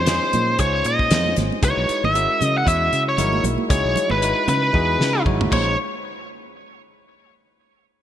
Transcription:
Already playing: F2 C5
0.07 G#3 C#4 D#4 F4 G#4, snare, closed hi-hat
0.33 A#2, closed hi-hat, low conga
0.59 C#2 G#3 C#4 D#4 F4 C5 C#5, kick, closed hi-hat
0.84 A#2 D#5, closed hi-hat
0.99 kick
1.11 F2 G#3 C#4 D#4 F4 C5, snare, closed hi-hat, low conga
1.26 high conga
1.36 G#1, snare, closed hi-hat, high conga, low conga
1.52 muted fingered electric bass stroke, high conga
1.62 C#2 G#3 D#4 E4 F#4 B4 C#5, kick, closed hi-hat
1.77 B1
1.89 closed hi-hat
2.04 G#1 E5, high conga
2.14 G#3 C#4 E4 F#4 A#4, closed hi-hat
2.41 C#3 D#5, closed hi-hat, low conga
2.58 F#5
2.65 E2 G#3 C#4 E4 F#4 C#5 E5, kick, closed hi-hat
2.93 C#3, closed hi-hat
3.09 C#5
3.18 G#1 G#3 D#4 E4 F#4 A#4, closed hi-hat, low conga
3.33 high conga
3.44 B1, closed hi-hat, high conga, low conga
3.58 high conga
3.69 C#2 G#3 D#4 E4 F#4 G#4 C#5, kick, closed hi-hat
3.84 B1
3.96 closed hi-hat, low conga
4.10 G#1 B4, high conga
4.21 G#3 D#4 E4 F#4 B4, closed hi-hat
4.48 C#3 B4, closed hi-hat, high conga, low conga
4.73 E2 G#3 D#4 E4 F#4 G#4, kick
4.99 C#3, snare
5.25 G#1 G#3 D#4 E4 F#4 C#5, kick, low conga
5.41 mid tom, high conga
5.50 A#1 G#3 C#4 D#4 F4 C5 C#5, kick, crash, high conga

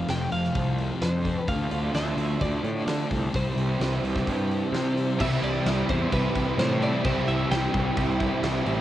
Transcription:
Already playing: F2 C3 F3 A3 C4 F4 A4
0.08 F1 F2 C3 F3 G5, snare, open hi-hat
0.32 F1 C4 F5, open hi-hat
0.44 snare
0.53 C2 F2 C3 F3 A4, kick, open hi-hat
0.78 open hi-hat
1.00 F2 C3 F3 C4 C5, snare, open hi-hat
1.25 A4, kick, open hi-hat
1.38 B4
1.46 D2 D3 F3 A3 D4 F4 F5, kick, open hi-hat
1.71 D2 C4, open hi-hat
1.93 D2 D3 F3 A3 D4 E5, snare, open hi-hat
2.17 D2 C4, open hi-hat
2.40 D2 D3 A3 D4 A4 D5, kick, open hi-hat
2.64 A2, open hi-hat
2.86 D3 A3 C4 D4, snare, open hi-hat
3.10 C2 A4, kick, open hi-hat
3.33 C2 C3 E3 G3 C4 E4 C5, kick, open hi-hat
3.56 C2 G3, open hi-hat
3.79 C2 C3 G3 C4, snare, open hi-hat
4.03 C2 G3, open hi-hat
4.16 kick, snare
4.26 G2 C3 G3 C4 E4, kick, open hi-hat
4.51 open hi-hat
4.71 C3 G3 C4, snare, open hi-hat
4.96 E4, open hi-hat
5.19 C2 C3 E3 G3 C4 E4 E5 B5, kick, crash
5.42 C2 G3 C4 D5, crash
5.65 C2 C3 G3 C4, snare, crash
5.88 E2 G3 C4 E4 C5, kick, crash
6.11 C2 C3 E3 G3 C4 E4 B4, kick, crash
6.35 C2 G3, kick, crash
6.57 A2 C3 G3 C4 C5, snare, crash
6.81 C3 E3 G3 C4 E4 D5, crash
7.03 C2 C3 E3 G3 C4 E4 C5, kick, crash
7.27 C2 G3 C4 E5, crash
7.50 C2 C3 G3 C4 G5, snare, crash
7.72 C2 G3 C4 E4, kick, crash
7.97 C2 C3 E3 G3 C4 E4, kick, crash
8.20 G3, kick, crash
8.43 C2 C3 G3 C4, snare, crash
8.64 A1 E3 G3 C4 E4, crash
8.68 C3

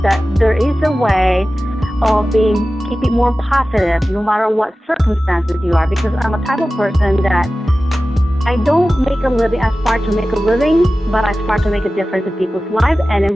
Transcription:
Already playing: D2 D3 C#4 E4 F#4 D6
0.12 clap, closed hi-hat
0.24 C#2
0.36 D2, kick, closed hi-hat
0.60 C#6, closed hi-hat
0.85 A2 A5, closed hi-hat
1.09 B1 A3 B3 D4 D6, kick, closed hi-hat
1.58 closed hi-hat
1.82 B1 C#6, kick
2.07 clap, closed hi-hat
2.31 closed hi-hat
2.55 B5, closed hi-hat
2.80 C#6, closed hi-hat
3.04 B1 C#6, kick, closed hi-hat
3.53 closed hi-hat
3.77 B1 F#6, kick, open hi-hat
4.02 kick, snare
5.00 C#2 C#3 G#3 B3 E4 E6, kick, closed hi-hat
5.48 closed hi-hat
5.73 C#2 C#6, kick
5.97 clap, closed hi-hat
6.22 closed hi-hat
6.45 B5, closed hi-hat
6.58 cross-stick
6.71 C#6, closed hi-hat
6.94 C#2 C#6, kick, closed hi-hat
7.43 C#3, closed hi-hat
7.68 C#2 D6, kick
7.92 clap, closed hi-hat
8.04 B1
8.16 C#2, kick, closed hi-hat
8.41 C#6, closed hi-hat
8.65 G#2 B5, closed hi-hat
8.89 F#1 F#3 G#4 A4 E6, kick, closed hi-hat
9.39 closed hi-hat
9.63 F#1 C#6, kick
9.87 clap, closed hi-hat
10.12 closed hi-hat
10.36 B5, closed hi-hat
10.48 cross-stick
10.61 C#6, closed hi-hat
10.84 F#1 C#6, kick, closed hi-hat
11.34 closed hi-hat
11.58 F#1 F#6, kick, open hi-hat
12.80 D2 D3 C#4 F#4 E6, kick, closed hi-hat

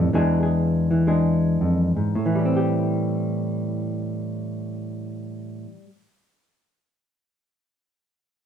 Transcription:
Already playing: A2 E3 G3 C4 G4
0.00 F2
0.13 E2 E3 G#3 D4 G#4
0.43 G#4
0.91 E3
1.07 G#3 D4 G#4
1.61 F2
1.96 G#2
2.15 A2
2.26 E3
2.35 G3
2.45 C4
2.56 G4

